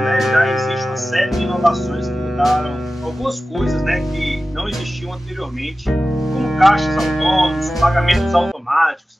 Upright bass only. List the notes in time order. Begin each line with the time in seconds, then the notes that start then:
Already playing: G#2
1.32 D2
3.21 muted upright bass stroke
3.57 G1
4.71 B1
5.86 C2
7.76 A#1
8.13 D#2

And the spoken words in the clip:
né, já existe uma série de inovações que mudaram algumas coisas, né, que não existiam anteriormente, como caixas autônomos, pagamentos automáticos,